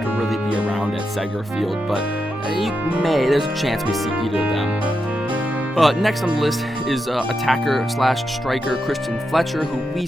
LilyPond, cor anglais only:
\new Staff \with { instrumentName = "Cor anglais" } { \time 3/4 \key bes \mixolydian \tempo 4 = 126 des'4 c'4. r8 | c'8 d'8 ees'8. g'16 aes'8 f'8 | d'4 ees'8. f'16 g'8 f'8 | ees'8 c'8 d'8 bes8 c'4 |
bes2~ bes8 r8 | d'2. | ees'2. | }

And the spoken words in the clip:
to really be around at Segra Field, but uh, you may, there's a chance we see either of them. Uh, next on the list is uh, attacker slash striker Kristian Fletcher, who we